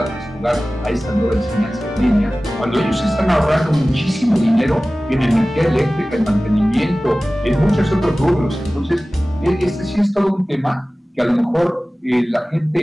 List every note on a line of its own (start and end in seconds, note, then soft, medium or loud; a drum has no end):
0.04 0.51 F1 medium
0.04 0.39 F2 soft
0.04 0.40 D#3 medium
0.04 0.40 A3 medium
0.04 0.40 D4 medium
0.04 0.28 A4 medium
0.04 0.28 D5 medium
0.04 0.27 D#5 medium
0.04 0.28 G5 medium
0.04 ride medium
0.53 1.00 A1 medium
0.53 0.87 F2 medium
0.53 0.87 D#3 medium
0.53 0.99 G3 medium
0.53 0.87 A3 medium
0.53 0.99 C4 medium
0.53 0.88 D4 medium
0.53 0.99 D#4 medium
0.53 0.99 A4 medium
0.53 snare medium
0.53 hi-hat pedal medium
0.53 ride medium
0.85 ride soft
1.01 1.47 D2 medium
1.01 1.35 D3 soft
1.01 1.35 A#3 soft
1.01 1.34 A#3 medium
1.01 1.36 C4 soft
1.01 1.34 F4 medium
1.01 1.34 F#4 medium
1.01 1.36 F#4 soft
1.01 1.34 C5 medium
1.01 ride medium
1.32 1.79 A#3 medium
1.32 1.79 F4 medium
1.32 1.79 F#4 medium
1.32 1.79 C5 medium
1.32 kick medium
1.32 crash medium
1.48 1.95 A#1 medium
1.48 1.83 D3 medium
1.48 1.83 A#3 medium
1.48 1.83 C4 medium
1.48 1.84 F#4 medium
1.48 1.71 A#4 medium
1.48 1.71 C5 medium
1.48 1.71 D5 medium
1.48 1.71 F#5 medium
1.48 hi-hat pedal medium
1.81 1.95 G3 medium
1.81 1.95 A#3 medium
1.81 1.97 C4 medium
1.81 1.96 D4 medium
1.81 1.96 F4 medium
1.81 1.97 F#4 medium
1.81 1.96 A4 medium
1.81 1.97 A#4 medium
1.81 1.97 D5 medium
1.81 ride soft
1.96 2.43 G1 medium
1.96 2.31 G2 soft
1.96 2.31 F3 soft
1.96 2.30 G3 medium
1.96 2.30 D4 medium
1.96 2.30 F4 medium
1.96 2.30 A#4 medium
1.96 ride medium
2.00 2.32 A#3 soft
2.00 2.32 D4 soft
2.31 2.38 A3 medium
2.31 2.38 D4 medium
2.31 2.38 F4 medium
2.31 2.38 C5 medium
2.44 2.90 A#1 medium
2.44 2.78 G2 medium
2.44 2.79 F3 medium
2.44 2.59 A#3 medium
2.44 2.79 A#3 medium
2.44 2.79 D4 medium
2.44 2.60 F4 medium
2.44 2.60 G4 medium
2.44 2.59 D5 medium
2.44 snare medium
2.44 hi-hat pedal medium
2.44 ride medium
2.76 2.90 G3 medium
2.76 2.91 A#3 medium
2.76 2.91 D4 medium
2.76 3.68 D4 medium
2.76 2.91 E4 medium
2.76 3.68 G4 medium
2.76 2.91 A4 medium
2.76 2.87 A#4 medium
2.76 3.68 A#4 medium
2.76 2.87 D5 medium
2.76 2.87 E5 medium
2.76 3.68 E5 loud
2.76 2.87 A5 loud
2.76 ride soft
2.91 3.38 C2 medium
2.91 3.26 C3 soft
2.91 3.26 A#3 soft
2.91 3.26 E4 soft
2.91 ride medium
2.95 3.27 A4 medium
3.39 3.86 D2 medium
3.39 3.74 C3 medium
3.39 3.74 A#3 medium
3.39 3.74 E4 medium
3.39 hi-hat pedal medium
3.43 3.75 A4 medium
3.56 snare medium
3.72 snare medium
3.87 4.34 F2 medium
3.87 4.21 F2 soft
3.87 4.22 D#3 medium
3.87 4.61 A3 medium
3.87 4.22 A3 medium
3.87 4.61 C4 medium
3.87 4.61 D4 soft
3.87 4.22 D4 medium
3.87 4.61 D#4 soft
3.87 4.61 G4 medium
3.87 kick medium
3.87 crash medium
4.34 4.69 F2 medium
4.34 4.81 G2 medium
4.34 4.69 D#3 medium
4.34 4.69 A3 medium
4.34 4.70 D4 medium
4.34 hi-hat pedal medium
4.34 ride medium
4.67 4.88 D4 medium
4.67 kick medium
4.67 ride soft
4.82 4.99 D#2 medium
4.82 5.17 F2 soft
4.82 5.17 D#3 soft
4.82 5.18 A3 soft
4.82 ride medium
4.86 5.18 D4 soft
4.86 5.17 D#4 medium
4.99 5.13 C2 medium
5.14 5.29 A1 medium
5.14 5.25 D#3 medium
5.14 5.25 A3 medium
5.14 5.25 D4 medium
5.14 5.35 F4 medium
5.14 5.25 G4 loud
5.30 5.77 D2 medium
5.30 5.65 F2 medium
5.30 5.65 D#3 medium
5.30 5.65 A3 medium
5.30 5.63 A4 medium
5.30 hi-hat pedal medium
5.30 ride medium
5.34 5.66 D4 medium
5.63 5.82 F#4 medium
5.63 ride soft
5.78 6.25 C2 medium
5.78 6.12 F2 soft
5.78 6.13 D#3 soft
5.78 6.13 A3 soft
5.78 6.14 D4 soft
5.78 6.10 G4 medium
5.78 ride medium
6.10 6.25 A3 medium
6.10 6.25 C4 soft
6.10 6.26 C4 soft
6.10 6.25 D4 soft
6.10 6.25 D#4 medium
6.10 6.25 G4 medium
6.10 snare soft
6.26 6.73 A1 medium
6.26 6.60 F2 medium
6.26 6.60 D#3 medium
6.26 6.61 A3 medium
6.26 6.61 D4 medium
6.26 6.59 D#4 medium
6.26 hi-hat pedal medium
6.26 ride medium
6.59 6.78 G4 medium
6.73 7.20 C2 medium
6.73 7.08 F2 soft
6.73 7.08 D#3 soft
6.73 7.09 A3 soft
6.73 7.09 D4 soft
6.73 7.05 A4 medium
6.73 ride medium
7.05 7.24 C5 medium
7.21 7.68 G1 loud
7.21 7.56 F2 medium
7.21 7.56 D#3 medium
7.21 7.56 A3 medium
7.21 7.56 D4 medium
7.21 7.57 D5 loud
7.21 hi-hat pedal medium
7.21 ride medium
7.52 8.14 D#3 medium
7.52 8.14 A3 medium
7.52 7.68 A3 medium
7.52 7.69 C4 medium
7.52 8.14 D4 medium
7.52 7.69 D4 medium
7.52 7.69 D#4 medium
7.52 8.13 G4 loud
7.52 7.73 A#4 medium
7.52 ride soft
7.56 7.69 A4 medium
7.69 8.16 A1 medium
7.69 8.03 F2 medium
7.69 8.03 D#3 soft
7.69 8.04 A3 medium
7.69 8.04 D4 medium
7.69 8.01 A4 medium
7.69 ride medium
8.01 8.11 D#4 medium
8.01 snare soft
8.17 8.64 C2 medium
8.17 8.51 F2 medium
8.17 8.52 D#3 medium
8.17 8.52 A3 medium
8.17 8.52 D4 medium
8.17 hi-hat pedal medium
8.17 ride medium
8.49 8.64 A3 medium
8.49 8.64 C4 medium
8.49 8.64 D4 medium
8.49 8.64 D#4 medium
8.49 8.65 G4 medium
8.49 snare medium
8.65 9.11 D#2 medium
8.65 8.99 F2 soft
8.65 9.00 D#3 medium
8.65 9.00 A3 medium
8.65 9.00 D4 medium
8.65 ride medium
8.97 ride soft
9.12 9.59 D2 loud
9.12 9.46 F2 medium
9.12 9.47 D#3 medium
9.12 9.47 A3 medium
9.12 9.47 D4 medium
9.12 hi-hat pedal medium
9.12 ride medium
9.43 9.55 D#3 medium
9.43 9.55 A#3 medium
9.43 9.55 C4 medium
9.43 9.56 G4 loud
9.43 ride soft
9.61 9.97 C2 medium
9.61 9.94 C3 medium
9.61 9.95 G3 medium
9.61 9.95 A#3 medium
9.61 9.96 D#4 medium
9.61 ride medium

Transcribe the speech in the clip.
tu hogar a esta nueva enseñanza en línea, cuando ellos están ahorrando muchísimo dinero en energía eléctrica, en mantenimiento, en muchos otros rubros. Entonces, e, este sí es todo un tema que a lo mejor eh, la gente,